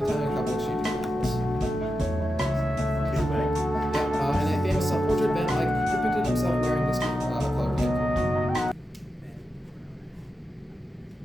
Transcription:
0.00 0.11 G#3 medium
0.00 0.11 D4 medium
0.00 1.58 D4 medium
0.00 0.11 E4 soft
0.00 0.12 G#4 medium
0.07 1.19 A1 medium
0.07 1.60 F#3 medium
0.07 0.45 A3 medium
0.07 3.14 A3 medium
0.07 0.86 A4 medium
0.07 closed hi-hat medium
0.27 0.65 F#4 soft
0.47 0.84 A3 soft
0.47 closed hi-hat medium
0.67 1.04 F#4 soft
0.84 1.22 A3 soft
0.84 cross-stick medium
0.84 closed hi-hat medium
1.05 1.41 F#4 soft
1.23 1.59 B1 medium
1.23 1.61 A3 medium
1.23 kick medium
1.23 closed hi-hat medium
1.42 1.61 F#4 soft
1.61 1.97 A1 medium
1.61 3.16 E3 medium
1.61 2.77 A3 medium
1.61 3.16 C#4 medium
1.61 kick medium
1.61 closed hi-hat medium
1.81 2.19 E4 soft
2.00 2.36 E2 medium
2.00 2.38 C#5 soft
2.00 kick medium
2.00 closed hi-hat medium
2.20 2.57 E4 soft
2.39 2.76 C#2 medium
2.39 3.15 C#5 medium
2.39 3.21 E5 medium
2.39 cross-stick medium
2.39 closed hi-hat medium
2.59 2.96 E4 soft
2.77 3.14 C#2 medium
2.77 3.16 A3 medium
2.77 closed hi-hat medium
2.98 3.16 E4 soft
3.16 4.29 D2 medium
3.16 4.70 D3 medium
3.16 6.22 D3 medium
3.16 6.22 D4 medium
3.16 6.22 F#4 medium
3.16 6.22 A4 medium
3.16 4.73 A4 medium
3.16 kick medium
3.16 closed hi-hat medium
3.36 3.73 A3 soft
3.55 5.06 F#4 soft
3.55 closed hi-hat medium
3.75 4.12 A3 soft
3.93 4.31 D4 soft
3.93 cross-stick medium
3.93 closed hi-hat medium
4.13 4.50 A3 soft
4.13 closed hi-hat soft
4.32 5.05 F#2 medium
4.32 5.47 D4 soft
4.32 kick medium
4.32 closed hi-hat medium
4.52 4.89 A3 soft
4.71 6.21 D3 medium
4.71 5.51 A4 medium
4.71 kick medium
4.71 closed hi-hat medium
4.91 5.28 A3 soft
5.09 5.45 A1 medium
5.09 6.22 F#4 soft
5.09 kick medium
5.09 closed hi-hat medium
5.29 5.67 A3 soft
5.48 5.84 B1 medium
5.48 5.87 D4 medium
5.48 6.26 F#5 medium
5.48 cross-stick medium
5.48 closed hi-hat medium
5.69 6.06 A3 soft
5.86 6.22 A1 medium
5.86 6.24 D4 medium
5.86 closed hi-hat medium
6.07 6.25 A3 soft
6.24 7.36 B1 medium
6.24 7.76 B2 medium
6.24 8.72 A3 medium
6.24 8.72 B3 medium
6.24 8.72 D#4 medium
6.24 7.48 D#5 medium
6.24 closed hi-hat medium
6.45 6.80 F#3 medium
6.63 8.12 F#4 soft
6.63 closed hi-hat medium
6.82 7.20 F#3 soft
7.00 8.51 D#4 medium
7.00 cross-stick loud
7.00 closed hi-hat medium
7.20 7.57 F#3 soft
7.20 closed hi-hat soft
7.39 8.18 C#2 medium
7.39 8.72 A4 soft
7.39 closed hi-hat medium
7.59 7.96 F#3 soft
7.78 8.72 B2 medium
7.78 8.50 D#5 medium
7.78 kick medium
7.78 closed hi-hat medium
7.97 8.34 F#3 soft
8.16 8.52 F#1 medium
8.16 8.72 F#4 medium
8.16 kick medium
8.16 closed hi-hat medium
8.36 8.72 F#3 medium
8.49 8.59 G5 medium
8.55 8.72 A1 medium
8.55 8.72 D#4 medium
8.55 8.72 F#5 medium
8.55 cross-stick medium
8.55 closed hi-hat medium

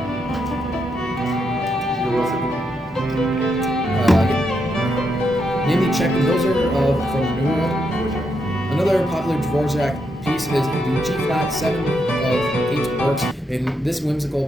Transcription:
0.00 1.63 B3 medium
0.05 0.27 D4 medium
0.27 0.65 D2 soft
0.27 0.36 C4 medium
0.51 0.59 D4 medium
0.72 0.81 E4 medium
0.72 0.80 D5 soft
0.95 1.16 F#4 medium
1.17 1.54 B2 medium
1.17 1.25 G4 medium
1.24 1.33 F#4 medium
1.31 2.73 G4 medium
1.61 2.06 D4 soft
1.61 1.70 D5 soft
2.06 2.43 B2 medium
2.06 2.50 E4 medium
2.50 2.94 D4 medium
2.50 2.59 D5 soft
2.95 3.32 C3 medium
2.95 3.83 C4 medium
2.95 3.03 C5 medium
3.17 3.25 B4 medium
3.39 3.61 A4 medium
3.39 3.49 E5 soft
3.62 3.86 G4 medium
3.84 4.22 G2 medium
3.84 4.76 A3 medium
3.84 4.08 F#4 medium
4.07 4.30 G4 medium
4.29 4.53 D5 medium
4.29 4.38 E5 medium
4.51 4.74 C5 medium
4.74 5.12 B2 medium
4.74 5.18 G3 medium
4.74 4.82 D5 medium
4.97 5.05 C5 medium
5.19 5.65 G3 medium
5.19 5.43 B4 medium
5.19 5.28 G5 soft
5.42 5.65 G4 medium
5.64 6.02 C3 medium
5.64 6.09 A3 medium
5.64 5.89 F#4 medium
5.87 6.09 G4 medium
6.09 6.53 C4 medium
6.09 6.34 A4 medium
6.09 6.17 E5 soft
6.32 6.53 C5 medium
6.54 6.92 D2 medium
6.54 7.01 B3 medium
6.54 6.62 B4 medium
6.77 6.85 A4 medium
6.99 7.47 A3 medium
6.99 7.21 G4 medium
6.99 7.07 F#5 soft
7.22 7.30 F#4 medium
7.44 7.83 E2 medium
7.44 7.91 G3 medium
7.44 7.70 E4 medium
7.44 7.53 G5 soft
7.68 7.90 G4 medium
7.91 8.30 D2 soft
7.91 8.37 A3 soft
7.91 7.99 F#4 medium
7.91 7.99 C6 soft
8.15 8.23 F#4 medium
8.38 8.78 G2 soft
8.38 10.00 B3 soft
8.38 8.87 F#4 medium
8.85 10.03 G4 soft
8.85 8.93 B5 soft
9.32 9.71 D2 soft
9.79 9.87 B5 soft
10.26 10.34 D3 medium
10.26 10.48 D4 medium
10.26 10.34 F#4 medium
10.26 10.34 D6 medium
10.49 10.57 D3 soft
10.49 10.74 E4 medium
10.49 10.74 G4 medium
10.49 10.57 D6 soft
10.72 10.81 D3 medium
10.72 10.97 F#4 medium
10.72 10.97 A4 medium
10.72 10.80 D6 soft
10.95 11.04 D3 soft
10.95 11.20 G4 medium
10.95 11.17 B4 medium
10.95 11.04 D6 soft
11.18 11.26 D3 medium
11.18 11.29 F#4 medium
11.18 11.31 A4 medium
11.18 11.27 D6 soft
11.29 11.37 E4 medium
11.29 11.52 G4 medium
11.40 11.48 D3 medium
11.40 11.49 D6 soft
11.52 11.57 D4 soft
11.52 11.57 F#4 medium
11.63 11.71 D3 medium
11.63 11.85 F#4 medium
11.63 11.85 A4 medium
11.63 11.72 D6 soft
11.85 11.94 D3 soft
11.85 11.94 G4 medium
11.85 12.10 B4 medium
11.85 11.94 D6 soft
12.09 12.17 B2 medium
12.09 12.17 B4 medium
12.09 12.31 D5 medium
12.09 12.17 D6 medium
12.31 12.40 B2 medium
12.31 12.54 A4 medium
12.31 12.56 C#5 medium
12.31 12.39 D6 soft
12.54 12.62 B2 medium
12.54 12.76 F#4 medium
12.54 12.75 B4 medium
12.54 12.62 D6 soft
12.76 12.84 B2 medium
12.76 12.99 F#4 medium
12.76 12.84 A4 medium
12.76 12.84 D6 medium
12.99 13.08 B2 medium
12.99 13.07 E4 medium
12.99 13.07 G4 medium
12.99 13.07 D6 soft
13.21 13.30 B2 medium
13.21 13.31 D4 medium
13.21 13.29 F#4 medium
13.21 13.29 D6 medium

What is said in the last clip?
New World Symphony. Uh, yeah. Name the Czech composer of From the New World. Dvorak. Another popular Dvorak piece is the G flat seventh of eight works in this whimsical